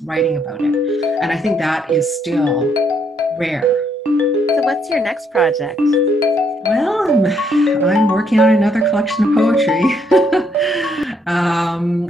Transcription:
0.16 B4
0.60 D4
0.74 B4
0.88 G#4
1.03 E5
1.17 F#5
1.46 E5
1.89 B4
2.32 D4
2.47 B4
2.61 G#4
2.76 E5
2.90 F#5
3.19 E5
3.62 B4
4.06 D4
4.20 B4
4.34 G#4
4.49 E5
4.63 F#5
4.92 E5
5.35 B4
5.78 D4
5.93 B4
6.08 G#4
6.22 E5
6.37 F#5
6.66 E5
7.08 D5
7.38 C#6
7.52 D4
7.67 C#5
7.81 C#5
7.96 A5
8.09 C#6
8.38 C#5 A5
8.81 D5
9.10 C#6
9.25 D4
9.39 C#5
9.54 C#5
9.68 A5
9.83 C#6
10.11 C#5 A5
10.55 D5
10.84 C#6
10.98 D4

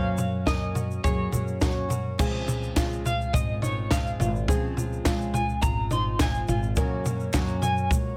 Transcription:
Already playing: F#2 C#3 F#3 A#3 C#4 F#4 C5 F5
0.18 F#3 A#3 C#4 F#4, floor tom, shaker
0.46 F#2 C#3 F#3 A#3 C#4 F#4 A#4 D#5, kick, snare, floor tom, shaker
0.75 F#3 A#3 C#4 F#4, floor tom, shaker
0.91 shaker
1.03 F#2 F#3 A#3 C#4 F#4 G#4 C#5, kick, floor tom, shaker
1.31 F#2 F#3 A#3 C#4 F#4, floor tom, shaker
1.48 shaker
1.61 F#2 C#3 F#3 A#3 C#4 F#4, kick, snare, floor tom, shaker
1.89 F#3 A#3 C#4 F#4, floor tom, shaker
2.18 C#2 C#3 F3 G#3 C4 C#4 F4 G#4 C5, kick, floor tom, crash, shaker
2.48 G#3 C4 F4, floor tom, shaker
2.63 shaker
2.76 C#2 C#3 F3 G#3 C4 F4, kick, snare, clap, floor tom, shaker
2.92 shaker
3.05 G#3 C4 F4 F5, floor tom, shaker
3.21 shaker
3.33 G#1 F3 G#3 C4 F4 D#5, kick, floor tom, shaker
3.62 G#3 C4 D#4 F4 C#5, floor tom, shaker
3.91 C#3 F3 G#3 C4 F4 F5, kick, snare, clap, floor tom, shaker
4.07 shaker
4.20 G#1 G#3 C4 F4, floor tom, shaker
4.36 shaker
4.48 C#2 C#3 F3 G#3 C4 C#4 F4 G#4 C5, kick, floor tom, shaker
4.77 G#3 C4 F4, floor tom, shaker
4.93 shaker
5.05 C#2 C#3 F3 G#3 C4 F4, kick, snare, clap, floor tom, shaker
5.21 shaker
5.34 G#3 C4 F4 G#5, floor tom, shaker
5.49 shaker
5.62 G#1 F3 G#3 C4 F4 A#5, kick, floor tom, shaker
5.91 C4 D#4 F4 C6, floor tom, shaker
5.95 G#3
6.19 C#3 F3 G#3 C4 F4 G#5, kick, snare, clap, floor tom, shaker
6.34 shaker
6.48 G#1 G#3 C4 F4, floor tom, shaker
6.63 shaker
6.76 F#1 F#2 C#3 F#3 A#3 C#4 F#4 A#4 C#5, kick, floor tom, shaker
7.06 F#3 A#3 C#4 F#4, floor tom, shaker
7.20 shaker
7.33 F#2 C#3 F#3 A#3 C#4 F#4, kick, snare, clap, floor tom, shaker
7.48 shaker
7.62 F#3 A#3 C#4 F#4 G#5, floor tom, shaker
7.77 shaker
7.91 C#2 F#3 A#3 C#4 F#4, kick, floor tom, shaker

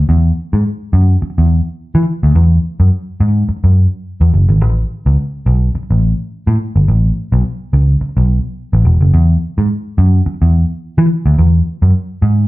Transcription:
0.09 E2
0.53 G#2
0.93 F#2
1.22 muted picked electric bass stroke
1.38 E2
1.95 E3
2.23 D2
2.35 E2
2.80 F#2
3.20 G#2
3.49 muted picked electric bass stroke
3.64 F#2
4.21 E2
4.34 F#1
4.49 G#1
4.61 A1
5.06 C#2
5.46 B1
5.75 muted picked electric bass stroke
5.91 A1
6.47 A2
6.76 G1
6.88 A1
7.32 B1
7.73 C#2
8.01 muted picked electric bass stroke
8.17 B1
8.73 A1
8.85 E1
9.01 F#1
9.14 E2
9.58 G#2
9.98 F#2
10.26 muted picked electric bass stroke
10.42 E2
10.98 E3
11.26 D2
11.38 E2
11.82 F#2
12.22 G#2

